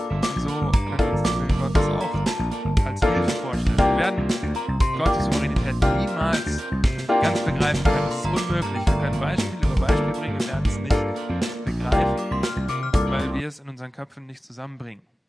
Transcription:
Already playing: A#3 D4 F4 A4 D6
0.10 G1 A#3 F4 A4 E5
0.23 D6, snare, closed hi-hat
0.36 A#1, muted clean electric guitar stroke
0.48 A#3 F4 A4 D5, closed hi-hat
0.61 G1, muted clean electric guitar stroke
0.73 G2 A#5, muted clean electric guitar stroke, kick, closed hi-hat
0.86 A#3 F4 A4 D5
0.98 A#3 D4 F4 A4 D5, kick, closed hi-hat
1.12 G1, muted clean electric guitar stroke
1.24 A#1 D6, snare, closed hi-hat
1.37 muted clean electric guitar stroke
1.49 F1 A#3 F4 A4 D5, kick, open hi-hat
1.63 muted clean electric guitar stroke
1.75 G1 A#3 D4 F4 A4 D5 C6, kick, closed hi-hat
2.00 A#3 F4 A4 E5 A#5, closed hi-hat
2.14 G1 A#3 F4 A4 D5
2.26 A5, snare, closed hi-hat
2.39 A#1, muted clean electric guitar stroke
2.51 A#3 F4 A4 D5, closed hi-hat
2.64 G1, muted clean electric guitar stroke
2.77 G2, muted clean electric guitar stroke, kick, closed hi-hat
2.90 muted clean electric guitar stroke
3.02 A#3 D4 F4 A4 D5, kick, closed hi-hat
3.15 F2 A#3 F4 A4 D5
3.27 A#3 F4 A4 D5, snare, closed hi-hat
3.40 muted clean electric guitar stroke
3.53 A#1, muted clean electric guitar stroke, open hi-hat
3.66 A#3 F4 A4 D5, kick
3.78 C2 A#3 C4 D4 F4 G4 A#4 D5, kick, closed hi-hat
4.03 muted clean electric guitar stroke, closed hi-hat
4.17 C2 C4 F4 A#4 E5
4.29 snare, closed hi-hat
4.42 D2, muted clean electric guitar stroke
4.54 C4 F4 A#4 D5 A#5, closed hi-hat
4.68 C2, muted clean electric guitar stroke
4.80 C3 C6, muted clean electric guitar stroke, kick, closed hi-hat
4.93 C4 F4 A#4 D5
5.05 A#3 C4 D4 F4 G4 A#4 D5 D6, kick, closed hi-hat
5.19 C2, muted clean electric guitar stroke
5.31 D2, snare, closed hi-hat
5.44 muted clean electric guitar stroke
5.56 A#1 C4 F4 A#4 D5, kick, open hi-hat
5.70 muted clean electric guitar stroke
5.81 C2 A#3 C4 D4 F4 G4 A#4 D5 F6, kick, closed hi-hat
6.07 C4 F4 A#4 E5, closed hi-hat
6.20 C2 C4 F4 A#4 D5
6.33 G6, snare, closed hi-hat
6.46 D2, muted clean electric guitar stroke
6.57 C4 F4 A#4 D5, closed hi-hat
6.71 C2, muted clean electric guitar stroke
6.83 C3, muted clean electric guitar stroke, kick, snare
6.96 muted clean electric guitar stroke, snare
7.08 A#3 C4 D4 F4 G4 A#4 D5
7.22 G2 C4 F4 A#4, snare
7.34 C4 F4 A#4 D5, snare
7.47 F1, muted clean electric guitar stroke
7.60 G1, snare
7.73 F1 C4 F4 A#4 D5, snare
7.85 G1 A#3 D4 F4 A4 D5, kick, crash
8.10 C6, muted clean electric guitar stroke, closed hi-hat
8.23 G1 A#3 F4 A4 E5 A#5
8.36 D6, snare, closed hi-hat
8.49 G1, muted clean electric guitar stroke
8.61 G2 A#3 F4 A4 D5 A#5, closed hi-hat
8.74 G5, muted clean electric guitar stroke
8.86 G1 A3 A#3 D4 F4 A#5, muted clean electric guitar stroke, kick, closed hi-hat
9.00 A#3 F4 A4 D5
9.12 G1 A#3 F4 A4 D5, closed hi-hat
9.26 muted clean electric guitar stroke
9.38 G2, snare, closed hi-hat
9.51 muted clean electric guitar stroke
9.63 G1 A#3 F4 A4 D5, kick, open hi-hat
9.76 F1, muted clean electric guitar stroke, kick
9.88 G1 A#3 D4 F4 A4 D5, kick, closed hi-hat
10.14 A#3 F4 A4 E5, closed hi-hat
10.27 G2 A#3 F4 A4 D5
10.40 snare, closed hi-hat
10.53 G1, muted clean electric guitar stroke
10.64 G2 A#3 F4 A4 D5, kick, closed hi-hat
10.78 muted clean electric guitar stroke
10.90 G2 A#3 D4 F4 A4, kick, closed hi-hat
11.04 muted clean electric guitar stroke
11.15 A#3 F4 A4 D5, closed hi-hat
11.29 F2 A#3 F4 A4 D5
11.41 A#3 F4 A4 D5, snare, closed hi-hat
11.54 muted clean electric guitar stroke
11.66 A#1, muted clean electric guitar stroke, open hi-hat
11.80 A#3 F4 A4 D5
11.92 C2 A#3 C4 D4 F4 G4 A#4 D5, kick, closed hi-hat
12.17 D6, muted clean electric guitar stroke, closed hi-hat
12.30 C2 C4 F4 A#4 E5 C6
12.43 F6, snare, closed hi-hat
12.56 C2, muted clean electric guitar stroke
12.68 C3 C4 F4 A#4 D5 D6, closed hi-hat
12.82 F6, muted clean electric guitar stroke
12.93 C2 A#3 D4 F4 A4 D6, muted clean electric guitar stroke, kick, closed hi-hat
13.07 C4 F4 A#4 D5
13.19 C2 C4 F4 A#4 D5, closed hi-hat
13.32 muted clean electric guitar stroke

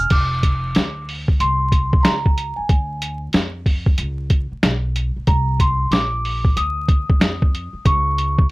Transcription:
Already playing: F6
0.00 maracas
0.10 F1 D6, kick, closed hi-hat, crash
0.43 kick, closed hi-hat
0.75 D2, snare, closed hi-hat
1.09 open hi-hat
1.28 kick
1.40 C2 C6, closed hi-hat
1.72 kick, closed hi-hat
1.93 kick
2.01 A#5 C6
2.05 C#2, snare, closed hi-hat
2.26 kick
2.38 closed hi-hat
2.56 G#5, muted upright bass stroke
2.69 D2, kick, closed hi-hat
3.02 closed hi-hat
3.33 F2, snare, closed hi-hat
3.66 kick, open hi-hat
3.86 kick
3.98 C#2, closed hi-hat
4.30 kick, closed hi-hat
4.52 muted upright bass stroke
4.63 B1, snare, closed hi-hat
4.96 closed hi-hat
5.16 muted upright bass stroke
5.27 C2 A#5, kick, closed hi-hat
5.60 C6, kick, closed hi-hat
5.91 A#1 D6, snare, closed hi-hat
6.25 open hi-hat
6.45 kick
6.56 D2 D#6, closed hi-hat
6.89 kick, closed hi-hat
7.10 muted upright bass stroke, kick
7.20 F2, snare, closed hi-hat
7.42 kick
7.55 closed hi-hat
7.73 muted upright bass stroke
7.85 C#2 C#6, kick, closed hi-hat
8.18 closed hi-hat
8.38 kick

